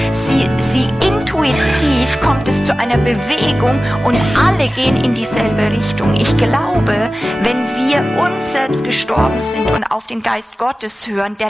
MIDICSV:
0, 0, Header, 1, 6, 480
1, 0, Start_track
1, 0, Key_signature, 2, "major"
1, 0, Tempo, 480769
1, 1494, Time_signature, 4, 2, 24, 8
1, 9765, End_track
2, 0, Start_track
2, 0, Title_t, "Bandoneon"
2, 0, Program_c, 0, 23
2, 0, Note_on_c, 0, 69, 52
2, 0, Note_on_c, 0, 73, 55
2, 41, Note_on_c, 0, 76, 70
2, 149, Note_off_c, 0, 76, 0
2, 259, Note_off_c, 0, 73, 0
2, 262, Note_off_c, 0, 69, 0
2, 274, Note_on_c, 0, 73, 59
2, 276, Note_on_c, 0, 78, 72
2, 277, Note_on_c, 0, 69, 59
2, 729, Note_off_c, 0, 78, 0
2, 768, Note_on_c, 0, 79, 61
2, 877, Note_off_c, 0, 79, 0
2, 1001, Note_on_c, 0, 78, 71
2, 1208, Note_off_c, 0, 73, 0
2, 1210, Note_off_c, 0, 69, 0
2, 1278, Note_off_c, 0, 78, 0
2, 1301, Note_on_c, 0, 78, 53
2, 1364, Note_on_c, 0, 76, 67
2, 1370, Note_on_c, 0, 69, 51
2, 1372, Note_off_c, 0, 78, 0
2, 1833, Note_off_c, 0, 76, 0
2, 1844, Note_on_c, 0, 81, 77
2, 1848, Note_on_c, 0, 76, 56
2, 1849, Note_on_c, 0, 74, 61
2, 2296, Note_off_c, 0, 69, 0
2, 2323, Note_on_c, 0, 79, 70
2, 2346, Note_off_c, 0, 81, 0
2, 2380, Note_off_c, 0, 79, 0
2, 2413, Note_off_c, 0, 76, 0
2, 2414, Note_off_c, 0, 74, 0
2, 2451, Note_on_c, 0, 81, 81
2, 2457, Note_on_c, 0, 74, 58
2, 2805, Note_off_c, 0, 74, 0
2, 2815, Note_on_c, 0, 79, 75
2, 2820, Note_on_c, 0, 71, 53
2, 2820, Note_on_c, 0, 74, 56
2, 2824, Note_off_c, 0, 81, 0
2, 3150, Note_off_c, 0, 79, 0
2, 3154, Note_off_c, 0, 71, 0
2, 3154, Note_off_c, 0, 74, 0
2, 3166, Note_on_c, 0, 78, 75
2, 3169, Note_on_c, 0, 71, 54
2, 3169, Note_on_c, 0, 74, 59
2, 3647, Note_off_c, 0, 71, 0
2, 3654, Note_on_c, 0, 76, 71
2, 3662, Note_on_c, 0, 71, 53
2, 3663, Note_off_c, 0, 78, 0
2, 4084, Note_off_c, 0, 74, 0
2, 4324, Note_off_c, 0, 76, 0
2, 4329, Note_off_c, 0, 71, 0
2, 4849, Note_on_c, 0, 66, 50
2, 4857, Note_on_c, 0, 74, 67
2, 5181, Note_off_c, 0, 74, 0
2, 5204, Note_on_c, 0, 71, 55
2, 5210, Note_on_c, 0, 76, 72
2, 5287, Note_off_c, 0, 66, 0
2, 5643, Note_off_c, 0, 76, 0
2, 5677, Note_on_c, 0, 74, 65
2, 5728, Note_off_c, 0, 74, 0
2, 5789, Note_on_c, 0, 74, 70
2, 6008, Note_off_c, 0, 74, 0
2, 6029, Note_on_c, 0, 73, 65
2, 6106, Note_off_c, 0, 71, 0
2, 6177, Note_off_c, 0, 73, 0
2, 6192, Note_on_c, 0, 73, 57
2, 6250, Note_on_c, 0, 62, 53
2, 6254, Note_on_c, 0, 64, 52
2, 6255, Note_on_c, 0, 71, 73
2, 6261, Note_off_c, 0, 73, 0
2, 6589, Note_off_c, 0, 71, 0
2, 6595, Note_off_c, 0, 64, 0
2, 6607, Note_on_c, 0, 73, 70
2, 6610, Note_on_c, 0, 64, 52
2, 6698, Note_off_c, 0, 62, 0
2, 6944, Note_off_c, 0, 73, 0
2, 6964, Note_on_c, 0, 76, 73
2, 7073, Note_off_c, 0, 76, 0
2, 7169, Note_off_c, 0, 64, 0
2, 7208, Note_on_c, 0, 78, 85
2, 7214, Note_on_c, 0, 69, 64
2, 7218, Note_on_c, 0, 74, 68
2, 8629, Note_off_c, 0, 78, 0
2, 8632, Note_off_c, 0, 69, 0
2, 8634, Note_off_c, 0, 74, 0
2, 8687, Note_on_c, 0, 64, 63
2, 8692, Note_on_c, 0, 57, 49
2, 9022, Note_off_c, 0, 64, 0
2, 9054, Note_off_c, 0, 57, 0
2, 9062, Note_on_c, 0, 66, 58
2, 9069, Note_on_c, 0, 57, 44
2, 9274, Note_off_c, 0, 66, 0
2, 9295, Note_on_c, 0, 64, 67
2, 9399, Note_off_c, 0, 64, 0
2, 9533, Note_on_c, 0, 62, 67
2, 9583, Note_off_c, 0, 62, 0
2, 9652, Note_on_c, 0, 62, 72
2, 9757, Note_off_c, 0, 62, 0
2, 9765, Note_off_c, 0, 57, 0
2, 9765, End_track
3, 0, Start_track
3, 0, Title_t, "Violin section"
3, 0, Program_c, 1, 48
3, 9165, Note_on_c, 1, 69, 81
3, 9765, Note_off_c, 1, 69, 0
3, 9765, End_track
4, 0, Start_track
4, 0, Title_t, "Bandoneon"
4, 0, Program_c, 2, 23
4, 9157, Note_on_c, 2, 54, 65
4, 9158, Note_on_c, 2, 62, 59
4, 9161, Note_on_c, 2, 64, 75
4, 9359, Note_off_c, 2, 54, 0
4, 9359, Note_off_c, 2, 62, 0
4, 9361, Note_off_c, 2, 64, 0
4, 9634, Note_on_c, 2, 54, 45
4, 9639, Note_on_c, 2, 62, 44
4, 9640, Note_on_c, 2, 64, 50
4, 9765, Note_off_c, 2, 54, 0
4, 9765, Note_off_c, 2, 62, 0
4, 9765, Note_off_c, 2, 64, 0
4, 9765, End_track
5, 0, Start_track
5, 0, Title_t, "Upright piano"
5, 0, Program_c, 3, 0
5, 0, Note_on_c, 3, 33, 61
5, 0, Note_on_c, 3, 45, 65
5, 0, Note_on_c, 3, 49, 59
5, 0, Note_on_c, 3, 52, 48
5, 0, Note_on_c, 3, 57, 51
5, 0, Note_on_c, 3, 64, 64
5, 233, Note_off_c, 3, 49, 0
5, 243, Note_off_c, 3, 52, 0
5, 245, Note_off_c, 3, 33, 0
5, 246, Note_off_c, 3, 45, 0
5, 247, Note_off_c, 3, 57, 0
5, 248, Note_on_c, 3, 49, 58
5, 254, Note_off_c, 3, 64, 0
5, 258, Note_on_c, 3, 52, 52
5, 267, Note_on_c, 3, 28, 67
5, 267, Note_on_c, 3, 40, 69
5, 273, Note_on_c, 3, 57, 50
5, 289, Note_on_c, 3, 64, 62
5, 956, Note_off_c, 3, 49, 0
5, 961, Note_off_c, 3, 52, 0
5, 965, Note_off_c, 3, 28, 0
5, 965, Note_off_c, 3, 40, 0
5, 968, Note_off_c, 3, 57, 0
5, 976, Note_off_c, 3, 64, 0
5, 996, Note_on_c, 3, 45, 62
5, 997, Note_on_c, 3, 52, 51
5, 1001, Note_on_c, 3, 49, 51
5, 1003, Note_on_c, 3, 57, 48
5, 1003, Note_on_c, 3, 64, 58
5, 1005, Note_on_c, 3, 33, 61
5, 1206, Note_off_c, 3, 45, 0
5, 1207, Note_off_c, 3, 52, 0
5, 1209, Note_off_c, 3, 49, 0
5, 1210, Note_off_c, 3, 33, 0
5, 1210, Note_off_c, 3, 57, 0
5, 1210, Note_off_c, 3, 64, 0
5, 1306, Note_on_c, 3, 35, 34
5, 1364, Note_on_c, 3, 36, 46
5, 1369, Note_off_c, 3, 35, 0
5, 1421, Note_on_c, 3, 37, 51
5, 1429, Note_off_c, 3, 36, 0
5, 1469, Note_on_c, 3, 50, 53
5, 1478, Note_on_c, 3, 52, 48
5, 1484, Note_off_c, 3, 50, 0
5, 1488, Note_off_c, 3, 37, 0
5, 1488, Note_on_c, 3, 38, 59
5, 1490, Note_on_c, 3, 50, 63
5, 1491, Note_on_c, 3, 57, 47
5, 1505, Note_on_c, 3, 64, 59
5, 2173, Note_off_c, 3, 52, 0
5, 2179, Note_off_c, 3, 38, 0
5, 2180, Note_off_c, 3, 50, 0
5, 2180, Note_off_c, 3, 57, 0
5, 2187, Note_off_c, 3, 64, 0
5, 2210, Note_on_c, 3, 50, 59
5, 2211, Note_on_c, 3, 33, 67
5, 2214, Note_on_c, 3, 64, 64
5, 2216, Note_on_c, 3, 45, 65
5, 2216, Note_on_c, 3, 52, 52
5, 2218, Note_on_c, 3, 57, 50
5, 2415, Note_off_c, 3, 50, 0
5, 2416, Note_off_c, 3, 33, 0
5, 2417, Note_off_c, 3, 64, 0
5, 2418, Note_off_c, 3, 45, 0
5, 2418, Note_off_c, 3, 52, 0
5, 2419, Note_off_c, 3, 57, 0
5, 2451, Note_on_c, 3, 50, 55
5, 2453, Note_on_c, 3, 43, 63
5, 2455, Note_on_c, 3, 31, 63
5, 2455, Note_on_c, 3, 55, 51
5, 2455, Note_on_c, 3, 59, 48
5, 2460, Note_on_c, 3, 67, 59
5, 2655, Note_off_c, 3, 50, 0
5, 2656, Note_off_c, 3, 43, 0
5, 2657, Note_off_c, 3, 31, 0
5, 2657, Note_off_c, 3, 55, 0
5, 2657, Note_off_c, 3, 59, 0
5, 2660, Note_off_c, 3, 67, 0
5, 2923, Note_on_c, 3, 50, 66
5, 2923, Note_on_c, 3, 55, 52
5, 2924, Note_on_c, 3, 59, 52
5, 2927, Note_on_c, 3, 67, 64
5, 2928, Note_on_c, 3, 38, 67
5, 3131, Note_off_c, 3, 55, 0
5, 3132, Note_off_c, 3, 59, 0
5, 3133, Note_off_c, 3, 67, 0
5, 3134, Note_off_c, 3, 38, 0
5, 3134, Note_off_c, 3, 50, 0
5, 3384, Note_on_c, 3, 50, 55
5, 3396, Note_on_c, 3, 56, 52
5, 3399, Note_on_c, 3, 32, 64
5, 3402, Note_on_c, 3, 44, 65
5, 3407, Note_on_c, 3, 59, 54
5, 3428, Note_on_c, 3, 64, 61
5, 4076, Note_off_c, 3, 50, 0
5, 4082, Note_off_c, 3, 56, 0
5, 4083, Note_off_c, 3, 32, 0
5, 4085, Note_off_c, 3, 44, 0
5, 4087, Note_off_c, 3, 59, 0
5, 4098, Note_off_c, 3, 64, 0
5, 4118, Note_on_c, 3, 50, 57
5, 4120, Note_on_c, 3, 56, 55
5, 4122, Note_on_c, 3, 44, 69
5, 4122, Note_on_c, 3, 64, 66
5, 4123, Note_on_c, 3, 32, 70
5, 4126, Note_on_c, 3, 59, 55
5, 4322, Note_off_c, 3, 50, 0
5, 4323, Note_off_c, 3, 56, 0
5, 4324, Note_off_c, 3, 32, 0
5, 4324, Note_off_c, 3, 44, 0
5, 4324, Note_off_c, 3, 64, 0
5, 4326, Note_off_c, 3, 59, 0
5, 4352, Note_on_c, 3, 49, 53
5, 4357, Note_on_c, 3, 33, 67
5, 4357, Note_on_c, 3, 54, 51
5, 4359, Note_on_c, 3, 45, 62
5, 4360, Note_on_c, 3, 57, 51
5, 4362, Note_on_c, 3, 64, 61
5, 4558, Note_off_c, 3, 49, 0
5, 4560, Note_off_c, 3, 33, 0
5, 4560, Note_off_c, 3, 54, 0
5, 4561, Note_off_c, 3, 45, 0
5, 4562, Note_off_c, 3, 57, 0
5, 4563, Note_off_c, 3, 64, 0
5, 4826, Note_on_c, 3, 49, 59
5, 4831, Note_on_c, 3, 28, 67
5, 4831, Note_on_c, 3, 57, 52
5, 4832, Note_on_c, 3, 40, 69
5, 4837, Note_on_c, 3, 54, 54
5, 4840, Note_on_c, 3, 64, 65
5, 5033, Note_off_c, 3, 49, 0
5, 5036, Note_off_c, 3, 28, 0
5, 5036, Note_off_c, 3, 40, 0
5, 5036, Note_off_c, 3, 57, 0
5, 5038, Note_off_c, 3, 54, 0
5, 5040, Note_off_c, 3, 64, 0
5, 5296, Note_on_c, 3, 50, 54
5, 5310, Note_on_c, 3, 32, 72
5, 5310, Note_on_c, 3, 56, 52
5, 5314, Note_on_c, 3, 44, 65
5, 5322, Note_on_c, 3, 59, 53
5, 5339, Note_on_c, 3, 64, 60
5, 5979, Note_off_c, 3, 50, 0
5, 5986, Note_off_c, 3, 32, 0
5, 5986, Note_off_c, 3, 56, 0
5, 5988, Note_off_c, 3, 44, 0
5, 5992, Note_off_c, 3, 59, 0
5, 6000, Note_off_c, 3, 64, 0
5, 6017, Note_on_c, 3, 32, 76
5, 6018, Note_on_c, 3, 56, 56
5, 6019, Note_on_c, 3, 50, 62
5, 6022, Note_on_c, 3, 59, 61
5, 6023, Note_on_c, 3, 44, 72
5, 6027, Note_on_c, 3, 64, 70
5, 6220, Note_off_c, 3, 32, 0
5, 6220, Note_off_c, 3, 50, 0
5, 6220, Note_off_c, 3, 56, 0
5, 6222, Note_off_c, 3, 59, 0
5, 6223, Note_off_c, 3, 44, 0
5, 6224, Note_off_c, 3, 64, 0
5, 6256, Note_on_c, 3, 50, 57
5, 6260, Note_on_c, 3, 33, 68
5, 6261, Note_on_c, 3, 45, 66
5, 6263, Note_on_c, 3, 52, 52
5, 6263, Note_on_c, 3, 57, 53
5, 6264, Note_on_c, 3, 64, 65
5, 6458, Note_off_c, 3, 50, 0
5, 6460, Note_off_c, 3, 33, 0
5, 6460, Note_off_c, 3, 45, 0
5, 6461, Note_off_c, 3, 52, 0
5, 6461, Note_off_c, 3, 57, 0
5, 6462, Note_off_c, 3, 64, 0
5, 6725, Note_on_c, 3, 49, 58
5, 6729, Note_on_c, 3, 45, 69
5, 6730, Note_on_c, 3, 59, 57
5, 6731, Note_on_c, 3, 57, 54
5, 6732, Note_on_c, 3, 33, 72
5, 6734, Note_on_c, 3, 64, 68
5, 6931, Note_off_c, 3, 49, 0
5, 6933, Note_off_c, 3, 45, 0
5, 6933, Note_off_c, 3, 59, 0
5, 6934, Note_off_c, 3, 33, 0
5, 6934, Note_off_c, 3, 57, 0
5, 6935, Note_off_c, 3, 64, 0
5, 7198, Note_on_c, 3, 50, 67
5, 7215, Note_on_c, 3, 54, 54
5, 7220, Note_on_c, 3, 38, 69
5, 7224, Note_on_c, 3, 57, 52
5, 7235, Note_on_c, 3, 66, 61
5, 7894, Note_off_c, 3, 50, 0
5, 7898, Note_off_c, 3, 54, 0
5, 7901, Note_off_c, 3, 38, 0
5, 7903, Note_off_c, 3, 57, 0
5, 7908, Note_off_c, 3, 66, 0
5, 7909, Note_on_c, 3, 50, 59
5, 7924, Note_on_c, 3, 54, 55
5, 7928, Note_on_c, 3, 33, 68
5, 7928, Note_on_c, 3, 45, 70
5, 7938, Note_on_c, 3, 57, 52
5, 7949, Note_on_c, 3, 66, 65
5, 8621, Note_off_c, 3, 50, 0
5, 8629, Note_off_c, 3, 54, 0
5, 8631, Note_off_c, 3, 33, 0
5, 8631, Note_off_c, 3, 45, 0
5, 8636, Note_off_c, 3, 57, 0
5, 8641, Note_off_c, 3, 66, 0
5, 8670, Note_on_c, 3, 50, 63
5, 8674, Note_on_c, 3, 38, 68
5, 8674, Note_on_c, 3, 57, 51
5, 8675, Note_on_c, 3, 54, 50
5, 8677, Note_on_c, 3, 66, 61
5, 8880, Note_off_c, 3, 38, 0
5, 8880, Note_off_c, 3, 50, 0
5, 8880, Note_off_c, 3, 57, 0
5, 8881, Note_off_c, 3, 54, 0
5, 8882, Note_off_c, 3, 66, 0
5, 9147, Note_on_c, 3, 38, 77
5, 9147, Note_on_c, 3, 50, 74
5, 9149, Note_on_c, 3, 57, 57
5, 9152, Note_on_c, 3, 54, 58
5, 9154, Note_on_c, 3, 64, 65
5, 9354, Note_off_c, 3, 38, 0
5, 9355, Note_off_c, 3, 50, 0
5, 9355, Note_off_c, 3, 57, 0
5, 9357, Note_off_c, 3, 54, 0
5, 9358, Note_off_c, 3, 64, 0
5, 9628, Note_on_c, 3, 50, 42
5, 9629, Note_on_c, 3, 54, 44
5, 9633, Note_on_c, 3, 45, 52
5, 9634, Note_on_c, 3, 33, 53
5, 9635, Note_on_c, 3, 57, 42
5, 9637, Note_on_c, 3, 64, 50
5, 9765, Note_off_c, 3, 33, 0
5, 9765, Note_off_c, 3, 45, 0
5, 9765, Note_off_c, 3, 50, 0
5, 9765, Note_off_c, 3, 54, 0
5, 9765, Note_off_c, 3, 57, 0
5, 9765, Note_off_c, 3, 64, 0
5, 9765, End_track
6, 0, Start_track
6, 0, Title_t, "Double bass"
6, 0, Program_c, 4, 43
6, 0, Note_on_c, 4, 33, 77
6, 241, Note_off_c, 4, 33, 0
6, 277, Note_on_c, 4, 28, 77
6, 970, Note_off_c, 4, 28, 0
6, 1003, Note_on_c, 4, 33, 70
6, 1209, Note_off_c, 4, 33, 0
6, 1244, Note_on_c, 4, 36, 48
6, 1481, Note_off_c, 4, 36, 0
6, 1487, Note_on_c, 4, 38, 74
6, 2178, Note_off_c, 4, 38, 0
6, 2206, Note_on_c, 4, 33, 68
6, 2413, Note_off_c, 4, 33, 0
6, 2451, Note_on_c, 4, 31, 73
6, 2655, Note_off_c, 4, 31, 0
6, 2926, Note_on_c, 4, 38, 73
6, 3133, Note_off_c, 4, 38, 0
6, 3407, Note_on_c, 4, 32, 74
6, 4087, Note_off_c, 4, 32, 0
6, 4120, Note_on_c, 4, 32, 74
6, 4323, Note_off_c, 4, 32, 0
6, 4353, Note_on_c, 4, 33, 80
6, 4558, Note_off_c, 4, 33, 0
6, 4838, Note_on_c, 4, 28, 72
6, 5039, Note_off_c, 4, 28, 0
6, 5310, Note_on_c, 4, 32, 77
6, 5986, Note_off_c, 4, 32, 0
6, 6016, Note_on_c, 4, 32, 80
6, 6219, Note_off_c, 4, 32, 0
6, 6249, Note_on_c, 4, 33, 80
6, 6455, Note_off_c, 4, 33, 0
6, 6732, Note_on_c, 4, 33, 77
6, 6934, Note_off_c, 4, 33, 0
6, 9154, Note_on_c, 4, 38, 79
6, 9357, Note_off_c, 4, 38, 0
6, 9633, Note_on_c, 4, 33, 56
6, 9765, Note_off_c, 4, 33, 0
6, 9765, End_track
0, 0, End_of_file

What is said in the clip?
Sie, sie intuitiv kommt es zu einer Bewegung und alle gehen in dieselbe Richtung. Ich glaube, wenn wir uns selbst gestorben sind und auf den Geist Gottes hören, der